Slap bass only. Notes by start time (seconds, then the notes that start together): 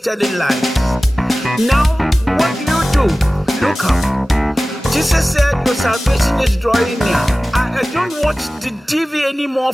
0.76 B1
1.18 B1
1.45 B2
1.72 B1
1.99 D#2
2.27 F#2
2.41 B2
2.67 B1
2.81 F#1
2.94 G1
3.21 G1
3.48 muted slap bass stroke
3.62 G2
3.89 F2
4.03 C2
4.30 D2
4.84 E1
5.11 F1
5.52 F1
5.66 muted slap bass stroke
5.79 F2
6.06 F1
6.20 A1
6.74 F2
7.00 A1
7.14 A1
7.28 A#1
7.56 A#1
7.82 muted slap bass stroke
7.96 A#2
8.23 C#2
8.36 D#2
8.63 C#2
9.17 D2